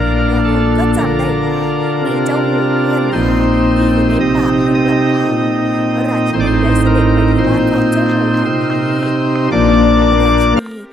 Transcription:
0, 0, Header, 1, 2, 480
1, 0, Start_track
1, 0, Key_signature, -2, "major"
1, 0, Tempo, 1073345
1, 1398, Time_signature, 3, 2, 24, 8
1, 2355, Tempo, 1058201
1, 4771, End_track
2, 0, Start_track
2, 0, Title_t, "Pipe organ"
2, 0, Program_c, 0, 19
2, 0, Note_on_c, 0, 34, 69
2, 0, Note_on_c, 0, 46, 72
2, 0, Note_on_c, 0, 62, 45
2, 0, Note_on_c, 0, 65, 46
2, 0, Note_on_c, 0, 70, 101
2, 163, Note_off_c, 0, 70, 0
2, 198, Note_on_c, 0, 69, 87
2, 404, Note_off_c, 0, 69, 0
2, 427, Note_off_c, 0, 34, 0
2, 428, Note_off_c, 0, 46, 0
2, 440, Note_on_c, 0, 70, 82
2, 441, Note_on_c, 0, 50, 55
2, 905, Note_off_c, 0, 70, 0
2, 906, Note_off_c, 0, 50, 0
2, 921, Note_on_c, 0, 48, 58
2, 921, Note_on_c, 0, 70, 89
2, 1381, Note_off_c, 0, 62, 0
2, 1381, Note_off_c, 0, 65, 0
2, 1384, Note_off_c, 0, 48, 0
2, 1384, Note_off_c, 0, 70, 0
2, 1398, Note_on_c, 0, 72, 92
2, 1399, Note_on_c, 0, 63, 47
2, 1400, Note_on_c, 0, 34, 68
2, 1400, Note_on_c, 0, 46, 72
2, 1400, Note_on_c, 0, 60, 46
2, 1861, Note_off_c, 0, 72, 0
2, 1862, Note_off_c, 0, 34, 0
2, 1862, Note_off_c, 0, 46, 0
2, 1880, Note_on_c, 0, 48, 57
2, 1880, Note_on_c, 0, 75, 91
2, 2083, Note_off_c, 0, 75, 0
2, 2123, Note_on_c, 0, 75, 108
2, 2344, Note_off_c, 0, 48, 0
2, 2361, Note_on_c, 0, 46, 59
2, 2820, Note_off_c, 0, 60, 0
2, 2820, Note_off_c, 0, 63, 0
2, 2822, Note_off_c, 0, 75, 0
2, 2826, Note_off_c, 0, 46, 0
2, 2839, Note_on_c, 0, 33, 68
2, 2839, Note_on_c, 0, 63, 51
2, 2840, Note_on_c, 0, 45, 64
2, 2840, Note_on_c, 0, 60, 50
2, 2840, Note_on_c, 0, 72, 92
2, 2866, Note_off_c, 0, 72, 0
2, 2870, Note_on_c, 0, 74, 82
2, 2896, Note_off_c, 0, 74, 0
2, 2900, Note_on_c, 0, 72, 96
2, 3050, Note_off_c, 0, 72, 0
2, 3078, Note_on_c, 0, 70, 96
2, 3281, Note_off_c, 0, 70, 0
2, 3303, Note_off_c, 0, 33, 0
2, 3303, Note_off_c, 0, 45, 0
2, 3316, Note_on_c, 0, 46, 60
2, 3316, Note_on_c, 0, 72, 85
2, 3786, Note_off_c, 0, 46, 0
2, 3786, Note_off_c, 0, 72, 0
2, 3799, Note_on_c, 0, 48, 66
2, 3800, Note_on_c, 0, 72, 85
2, 4265, Note_off_c, 0, 63, 0
2, 4266, Note_off_c, 0, 60, 0
2, 4268, Note_off_c, 0, 48, 0
2, 4268, Note_off_c, 0, 72, 0
2, 4283, Note_on_c, 0, 34, 78
2, 4284, Note_on_c, 0, 58, 54
2, 4284, Note_on_c, 0, 62, 49
2, 4284, Note_on_c, 0, 74, 112
2, 4285, Note_on_c, 0, 46, 73
2, 4743, Note_off_c, 0, 34, 0
2, 4744, Note_off_c, 0, 46, 0
2, 4744, Note_off_c, 0, 74, 0
2, 4757, Note_on_c, 0, 48, 68
2, 4771, Note_off_c, 0, 48, 0
2, 4771, Note_off_c, 0, 58, 0
2, 4771, Note_off_c, 0, 62, 0
2, 4771, End_track
0, 0, End_of_file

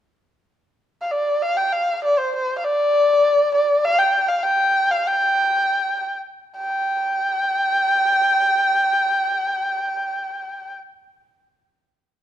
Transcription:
0, 0, Header, 1, 2, 480
1, 0, Start_track
1, 0, Tempo, 607287
1, 140, Time_signature, 2, 2, 24, 8
1, 3499, Tempo, 636943
1, 3979, Tempo, 704225
1, 4459, Tempo, 798935
1, 4939, Tempo, 852273
1, 8126, End_track
2, 0, Start_track
2, 0, Title_t, "Erhu"
2, 0, Program_c, 0, 110
2, 805, Note_on_c, 0, 77, 52
2, 878, Note_on_c, 0, 74, 67
2, 889, Note_off_c, 0, 77, 0
2, 1127, Note_on_c, 0, 77, 82
2, 1138, Note_off_c, 0, 74, 0
2, 1243, Note_on_c, 0, 79, 72
2, 1254, Note_off_c, 0, 77, 0
2, 1364, Note_on_c, 0, 77, 76
2, 1376, Note_off_c, 0, 79, 0
2, 1601, Note_off_c, 0, 77, 0
2, 1615, Note_on_c, 0, 74, 70
2, 1729, Note_on_c, 0, 72, 71
2, 1741, Note_off_c, 0, 74, 0
2, 1842, Note_off_c, 0, 72, 0
2, 1865, Note_on_c, 0, 72, 65
2, 2022, Note_off_c, 0, 72, 0
2, 2038, Note_on_c, 0, 77, 55
2, 2085, Note_on_c, 0, 74, 89
2, 2097, Note_off_c, 0, 77, 0
2, 2792, Note_off_c, 0, 74, 0
2, 2802, Note_on_c, 0, 74, 73
2, 3042, Note_on_c, 0, 77, 96
2, 3054, Note_off_c, 0, 74, 0
2, 3151, Note_on_c, 0, 79, 77
2, 3163, Note_off_c, 0, 77, 0
2, 3383, Note_on_c, 0, 77, 68
2, 3395, Note_off_c, 0, 79, 0
2, 3504, Note_on_c, 0, 79, 77
2, 3516, Note_off_c, 0, 77, 0
2, 3862, Note_on_c, 0, 77, 71
2, 3874, Note_off_c, 0, 79, 0
2, 3985, Note_on_c, 0, 79, 76
2, 3995, Note_off_c, 0, 77, 0
2, 4692, Note_off_c, 0, 79, 0
2, 4947, Note_on_c, 0, 79, 77
2, 7284, Note_off_c, 0, 79, 0
2, 8126, End_track
0, 0, End_of_file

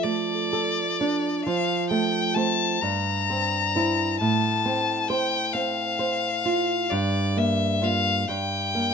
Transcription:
0, 0, Header, 1, 3, 480
1, 0, Start_track
1, 0, Tempo, 949367
1, 740, Time_signature, 6, 3, 24, 8
1, 740, Tempo, 911854
1, 4674, End_track
2, 0, Start_track
2, 0, Title_t, "Violin"
2, 0, Program_c, 0, 40
2, 14, Note_on_c, 0, 74, 49
2, 731, Note_off_c, 0, 74, 0
2, 734, Note_on_c, 0, 77, 57
2, 965, Note_off_c, 0, 77, 0
2, 970, Note_on_c, 0, 79, 56
2, 1200, Note_on_c, 0, 81, 63
2, 1208, Note_off_c, 0, 79, 0
2, 1449, Note_on_c, 0, 82, 57
2, 1457, Note_off_c, 0, 81, 0
2, 2182, Note_off_c, 0, 82, 0
2, 2185, Note_on_c, 0, 81, 59
2, 2648, Note_off_c, 0, 81, 0
2, 2657, Note_on_c, 0, 79, 64
2, 2881, Note_on_c, 0, 77, 53
2, 2888, Note_off_c, 0, 79, 0
2, 3604, Note_on_c, 0, 74, 55
2, 3612, Note_off_c, 0, 77, 0
2, 3852, Note_on_c, 0, 76, 55
2, 3860, Note_off_c, 0, 74, 0
2, 4092, Note_on_c, 0, 77, 62
2, 4100, Note_off_c, 0, 76, 0
2, 4327, Note_on_c, 0, 79, 55
2, 4335, Note_off_c, 0, 77, 0
2, 4674, Note_off_c, 0, 79, 0
2, 4674, End_track
3, 0, Start_track
3, 0, Title_t, "Nylon-string guitar"
3, 0, Program_c, 1, 24
3, 0, Note_on_c, 1, 53, 38
3, 0, Note_on_c, 1, 69, 35
3, 21, Note_on_c, 1, 57, 33
3, 168, Note_off_c, 1, 69, 0
3, 268, Note_on_c, 1, 69, 33
3, 412, Note_off_c, 1, 57, 0
3, 509, Note_on_c, 1, 62, 31
3, 650, Note_off_c, 1, 69, 0
3, 720, Note_off_c, 1, 53, 0
3, 741, Note_off_c, 1, 62, 0
3, 741, Note_on_c, 1, 53, 41
3, 974, Note_on_c, 1, 57, 38
3, 1205, Note_off_c, 1, 57, 0
3, 1211, Note_on_c, 1, 57, 32
3, 1214, Note_on_c, 1, 60, 38
3, 1433, Note_off_c, 1, 53, 0
3, 1435, Note_off_c, 1, 57, 0
3, 1436, Note_off_c, 1, 60, 0
3, 1456, Note_on_c, 1, 43, 41
3, 1707, Note_on_c, 1, 60, 32
3, 1941, Note_off_c, 1, 60, 0
3, 1947, Note_on_c, 1, 60, 31
3, 1951, Note_on_c, 1, 64, 38
3, 2166, Note_off_c, 1, 43, 0
3, 2166, Note_off_c, 1, 60, 0
3, 2167, Note_off_c, 1, 64, 0
3, 2185, Note_on_c, 1, 45, 42
3, 2421, Note_on_c, 1, 60, 36
3, 2654, Note_on_c, 1, 72, 40
3, 2795, Note_off_c, 1, 60, 0
3, 2888, Note_on_c, 1, 60, 36
3, 3029, Note_off_c, 1, 72, 0
3, 3124, Note_on_c, 1, 72, 35
3, 3269, Note_off_c, 1, 60, 0
3, 3368, Note_on_c, 1, 65, 34
3, 3512, Note_off_c, 1, 72, 0
3, 3588, Note_off_c, 1, 45, 0
3, 3609, Note_on_c, 1, 43, 45
3, 3610, Note_off_c, 1, 65, 0
3, 3849, Note_on_c, 1, 58, 36
3, 4078, Note_off_c, 1, 58, 0
3, 4084, Note_on_c, 1, 58, 37
3, 4086, Note_on_c, 1, 65, 38
3, 4307, Note_off_c, 1, 58, 0
3, 4308, Note_off_c, 1, 65, 0
3, 4310, Note_off_c, 1, 43, 0
3, 4333, Note_on_c, 1, 43, 46
3, 4575, Note_on_c, 1, 58, 32
3, 4674, Note_off_c, 1, 43, 0
3, 4674, Note_off_c, 1, 58, 0
3, 4674, End_track
0, 0, End_of_file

